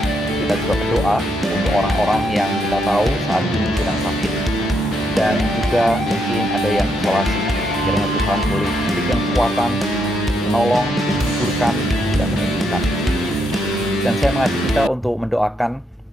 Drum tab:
CC |----------------|----------------|x---------------|----------------|
HH |o-o-o-o-o-o-o-o-|o-o-o-o-o-o-----|--o-o-o-o-o-o-o-|o-o-o-o-o-o-o-o-|
SD |----o-------o---|----o-------o---|----oo------o--o|----oo------o--o|
T1 |----------------|-------------o--|----------------|----------------|
T2 |----------------|--------------o-|----------------|----------------|
FT |----------------|---------------o|----------------|----------------|
BD |o-----o-o-----o-|o---------o-----|o-----o-o-----o-|o---------o---o-|

CC |----------------|----------------|x---------------|----------------|
HH |o-o-o-o-o-o-o-o-|o-o-o-o-o-o-----|--o-o-o-o-o-o-o-|o-o-o-o-o---o-o-|
SD |----oo------o--o|----oo------o-oo|----oo------o--o|----oo------o---|
T1 |----------------|----------------|----------------|----------------|
T2 |----------------|----------------|----------------|----------------|
FT |----------------|----------------|----------------|----------------|
BD |o-----o-o-----o-|o-------o-------|o-----o-o-----o-|o---------o---o-|